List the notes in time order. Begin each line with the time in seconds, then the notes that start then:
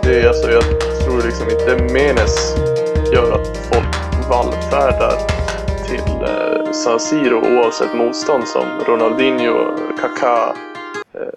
Already playing: F4 G#4
0.03 C2 D#3 D#4, kick, closed hi-hat
0.13 closed hi-hat
0.23 C2, kick
0.32 closed hi-hat
0.42 F3 F4, closed hi-hat
0.51 closed hi-hat
0.62 C2 D#3 D#4, kick, clap, closed hi-hat
0.71 kick
0.81 F3 F4, clap, closed hi-hat
0.90 closed hi-hat
1.00 C2 G3 G4, kick, closed hi-hat
1.10 closed hi-hat
1.20 F3 F4, closed hi-hat
1.30 closed hi-hat
1.40 D#2 D#3 D#4, closed hi-hat
1.49 closed hi-hat
1.59 G3 G4, closed hi-hat
1.69 closed hi-hat
1.79 C2, kick
1.88 closed hi-hat
1.98 F3 F4, closed hi-hat
2.07 closed hi-hat
2.17 C2 D#3 D#4, kick, clap, open hi-hat
2.27 kick
2.37 F3 F4, clap, closed hi-hat
2.46 closed hi-hat
2.56 C3 D#3 D#4, kick, closed hi-hat
2.66 closed hi-hat
2.76 F3 F4, closed hi-hat
2.86 closed hi-hat
2.95 C2 D#3 D#4, kick, closed hi-hat
3.05 closed hi-hat
3.15 G#1 F3 F4, kick, closed hi-hat
3.25 closed hi-hat
3.34 G#1, kick
3.44 closed hi-hat
3.54 G3 G4, closed hi-hat
3.63 B1, closed hi-hat
3.73 D#2 F3 F4, kick, clap, closed hi-hat
3.83 kick
3.93 G3 G4, clap, closed hi-hat
4.02 closed hi-hat
4.12 C2 G#3 G#4, kick, closed hi-hat
4.22 closed hi-hat
4.32 G3 G4, closed hi-hat
4.42 closed hi-hat
4.51 D#2 F3 F4, closed hi-hat
4.61 closed hi-hat
4.71 C2 G#3 G#4, closed hi-hat
4.80 closed hi-hat
4.90 G#1, kick
5.00 closed hi-hat
5.10 G3 G4, closed hi-hat
5.19 closed hi-hat
5.29 G#1 F3 F4, kick, clap, open hi-hat
5.39 kick
5.49 clap, closed hi-hat
5.58 B1, closed hi-hat
5.68 G#1 G3 G4, kick, closed hi-hat
5.77 closed hi-hat
5.88 G#3 G#4, closed hi-hat
5.97 D#2, closed hi-hat
6.07 G#1, kick, closed hi-hat
6.27 D#4 D#5
6.66 F4 F5
6.85 D#4 D#5
7.04 F4 F5
7.24 G4 G5
7.44 F4 F5
7.63 D#4 D#5
7.83 G4 G5
8.21 F4 F5
8.41 D#4 D#5
8.61 F4 F5
8.80 D#4 D#5
8.99 F4 F5
9.19 D#4 D#5
9.38 F4 F5
9.77 G4 G5
9.97 F4 F5
10.16 G4 G5
10.36 G#4 G#5
10.55 G4 G5
10.75 F4 F5
10.94 G#4 G#5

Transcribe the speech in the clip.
Det är alltså, jag tror liksom inte Menes gör att folk vallfärdar till eh, San Siro oavsett motstånd som Ronaldinho, Kaká, eh,